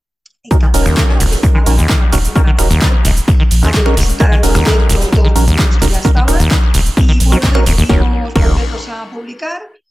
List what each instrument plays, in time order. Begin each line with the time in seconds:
0.51 acid bass D#2, synth stab C#4 D#4 F#4 A#4, kick, closed hi-hat, shaker
0.62 acid bass D#3, closed hi-hat
0.73 sub bass D#1, synth stab C#4 D#4 F#4 A#4, snare, closed hi-hat, open hi-hat, shaker
0.86 acid bass D#2, finger snap, snare, shaker
0.97 acid bass D#3, kick, snare, clap, closed hi-hat, shaker
1.10 snare
1.20 sub bass D#1, acid bass C#2, closed hi-hat, open hi-hat, shaker
1.32 snare, shaker
1.43 acid bass D#2, kick, closed hi-hat, shaker
1.55 acid bass D#3
1.66 sub bass A#1, synth stab C#4 D#4 F#4 A#4, closed hi-hat, open hi-hat, shaker
1.78 acid bass D#2, closed hi-hat, shaker
1.89 acid bass D#3, kick, snare, clap, closed hi-hat, shaker
2.12 sub bass D#1, acid bass C#2, synth stab C#4 D#4 F#4 A#4, closed hi-hat, open hi-hat, shaker
2.25 closed hi-hat, shaker
2.35 acid bass D#2, synth stab C#4 D#4 F#4 A#4, kick, closed hi-hat, shaker
2.47 acid bass D#3
2.58 sub bass D#1, synth stab C#4 D#4 F#4 A#4, finger snap, snare, closed hi-hat, open hi-hat, shaker
2.70 acid bass D#2, snare, shaker
2.81 acid bass D#3, kick, snare, clap, closed hi-hat, shaker
3.04 sub bass D#1, acid bass C#2, closed hi-hat, open hi-hat, shaker
3.17 shaker
3.28 acid bass D#2, kick, closed hi-hat, shaker
3.40 acid bass D#3
3.51 sub bass A#1, closed hi-hat, open hi-hat, shaker
3.63 acid bass D#2, synth stab C#4 D#4 F#4 A#4, shaker
3.74 acid bass D#3, kick, snare, clap, closed hi-hat, shaker
3.86 synth stab C#4 D#4 F#4 A#4, finger snap, snare
3.97 sub bass D#1, acid bass C#2, snare, closed hi-hat, open hi-hat, shaker
4.09 shaker
4.19 acid bass D#2, synth stab C#4 D#4 F#4 A#4, kick, closed hi-hat, shaker
4.32 acid bass D#3, closed hi-hat
4.43 sub bass D#1, synth stab C#4 D#4 F#4 A#4, snare, closed hi-hat, open hi-hat, shaker
4.55 acid bass D#2, finger snap, snare, shaker
4.66 acid bass D#3, kick, snare, clap, closed hi-hat, shaker
4.78 snare
4.89 sub bass D#1, acid bass C#2, closed hi-hat, open hi-hat, shaker
5.00 snare, shaker
5.12 acid bass D#2, kick, closed hi-hat, shaker
5.24 acid bass D#3
5.35 sub bass A#1, synth stab C#4 D#4 F#4 A#4, closed hi-hat, open hi-hat, shaker
5.47 acid bass D#2, closed hi-hat, shaker
5.59 acid bass D#3, kick, snare, clap, closed hi-hat, shaker
5.81 sub bass D#1, acid bass C#2, synth stab C#4 D#4 F#4 A#4, closed hi-hat, open hi-hat, shaker
5.94 closed hi-hat, shaker
6.05 acid bass D#2, synth stab C#4 D#4 F#4 A#4, kick, closed hi-hat, shaker
6.16 acid bass D#3
6.28 sub bass D#1, synth stab C#4 D#4 F#4 A#4, finger snap, snare, closed hi-hat, open hi-hat, shaker
6.39 acid bass D#2, snare, shaker
6.51 kick, snare, clap, closed hi-hat, shaker
6.74 sub bass D#1, acid bass C#2, closed hi-hat, open hi-hat, shaker
6.86 shaker
6.97 acid bass D#2, kick, closed hi-hat, shaker
7.09 acid bass D#3
7.20 sub bass A#1, closed hi-hat, open hi-hat, shaker
7.32 acid bass F#3, synth stab C#4 D#4 F#4 A#4, shaker
7.43 acid bass D#2, kick, snare, clap, closed hi-hat, shaker
7.55 synth stab C#4 D#4 F#4 A#4, finger snap, snare
7.66 sub bass D#1, acid bass D#2, snare, closed hi-hat, open hi-hat, shaker
7.78 acid bass D#2, shaker
7.89 sub bass D#1, acid bass D#2, synth stab C#4 D#4 F#4 A#4, kick, snare
8.36 sub bass D#1, acid bass D#2, synth stab C#4 D#4 F#4 A#4, kick, crash